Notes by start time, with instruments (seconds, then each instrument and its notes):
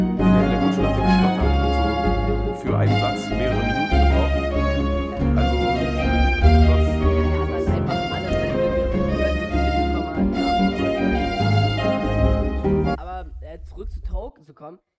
0.00 nylon-string guitar A#3 D#4 F4
0.17 upright bass G#1, nylon-string guitar G#2 C#3 F#3 C#4 D#4 G#4, trumpet G#3, violin section D#5
0.38 nylon-string guitar F#3 C#4 D#4 G#4, violin section F5
0.42 trumpet C#4
0.60 nylon-string guitar F#3 C#4 D#4 G#4, trumpet C#4, violin section F5
0.78 upright bass G#1, nylon-string guitar G#2 D#3 F#3 G#3 C4 G#4, violin section D#5
0.82 trumpet C4
1.02 nylon-string guitar F#3 G#3 C4 G#4, trumpet F4, violin section G#5
1.22 nylon-string guitar F#3 G#3 C4 G#4, trumpet D#4, violin section F#5
1.40 upright bass C#2, nylon-string guitar C#3 F3 G#3 F4 G#4
1.44 trumpet C#4, violin section F5
1.63 nylon-string guitar G#3 F4 G#4
1.83 nylon-string guitar F3 G#3 F4 G#4
2.03 upright bass G#1, nylon-string guitar C#3 F3 G#3 F4 G#4
2.27 nylon-string guitar F3 G#3 F4 G#4
2.46 nylon-string guitar G#3 F4 G#4
2.67 upright bass G#1, nylon-string guitar G#2 D#3 G#3 C4 D#4 G#4
2.89 nylon-string guitar G#3 C4 D#4 G#4, violin section F5
3.12 nylon-string guitar G#3 C4 D#4 G#4
3.26 upright bass G#1, violin section F5
3.31 nylon-string guitar G#2 D#3 G#3 C4 D#4 G#4, violin section D#5
3.51 nylon-string guitar G#3 C4 D#4 G#4, violin section G5
3.72 nylon-string guitar G#3 C4 D#4 G#4
3.91 upright bass C#2, nylon-string guitar C#3 F3 G#3 C#4 F4, violin section F5
4.13 nylon-string guitar G#3 C#4 F4, violin section D#5
4.34 nylon-string guitar F3 G#3 C#4 F4
4.54 upright bass C#2, nylon-string guitar C#3 F3 G#3 C#4 F4, violin section C#5
4.78 nylon-string guitar F3 G#3 C#4 F4
4.97 nylon-string guitar G#3 C#4 F4
5.17 upright bass C#2, nylon-string guitar C#3 F3 C4
5.21 nylon-string guitar A#3 F4
5.38 violin section F5
5.43 nylon-string guitar A#3 C4 F4
5.61 nylon-string guitar F3 A#3 C4 F4
5.78 upright bass C#2, nylon-string guitar C#3 F3 A#3 C4 F4, violin section D#5
6.01 nylon-string guitar F3 A#3 C4 F4, violin section G5
6.25 nylon-string guitar A#3 C4 F4
6.41 upright bass D#2, nylon-string guitar D#3 A#3 D#4 G4, violin section F5
6.64 nylon-string guitar A#3 D#4 G4, violin section D#5
6.86 nylon-string guitar D#3 A#3 D#4 G4
7.03 upright bass D#2, nylon-string guitar D#3 A#3 D#4 G4, violin section C#5
7.24 nylon-string guitar D#3 A#3 D#4 G4
7.47 nylon-string guitar A#3 D#4 G4
7.67 nylon-string guitar F2 C3 D#3 G#3 C4 F4, upright bass F2
7.90 nylon-string guitar D#3 G#3 C4 F4, violin section F5
8.10 nylon-string guitar D#3 G#3 C4 F4
8.29 upright bass F2, nylon-string guitar F2 C3 D#3 G#3 C4 F4, violin section D#5
8.52 nylon-string guitar D#3 G#3 C4 F4, violin section C5
8.72 nylon-string guitar D#3 G#3 C4 F4
8.92 upright bass C#2, nylon-string guitar C#3 F3 G#3 D#4 F4, violin section C#5
9.11 violin section D#5
9.16 nylon-string guitar G#3 D#4 F4
9.34 nylon-string guitar F3 G#3 D#4 F4
9.53 upright bass C#2, nylon-string guitar C#3 F3 G#3 D#4 F4, violin section F5
9.76 nylon-string guitar F3 G#3 D#4 F4
9.96 nylon-string guitar G#3 D#4 F4
10.15 upright bass G1, nylon-string guitar G3 A#3 C#4 F4
10.34 violin section F5
10.38 nylon-string guitar A#3 C#4 F4
10.58 nylon-string guitar G3 A#3 C#4 F4
10.75 violin section D#5
10.79 upright bass G1, nylon-string guitar G3 A#3 C#4 F4
10.97 nylon-string guitar G3 A#3 C#4, violin section G5
11.02 nylon-string guitar F4
11.16 nylon-string guitar F4, violin section F5
11.21 nylon-string guitar A#3 C#4
11.39 upright bass G#1, nylon-string guitar G#2 D#3 G#3 C4 D#4 G#4
11.62 nylon-string guitar G#3 C4 D#4 G#4
11.78 trumpet C4, violin section D#5
11.83 nylon-string guitar G#3 C4 D#4 G#4
11.99 trumpet C4, violin section D#5
12.03 upright bass G#1, nylon-string guitar G#2 D#3 G#3 C4 D#4 G#4
12.23 nylon-string guitar G#3 C4 D#4 G#4
12.42 nylon-string guitar G#3 C4 D#4 G#4
12.63 upright bass D#2, nylon-string guitar D#3 G3 A#3 D#4 G4
12.85 nylon-string guitar A#3 D#4 G4, trumpet C#4, violin section F5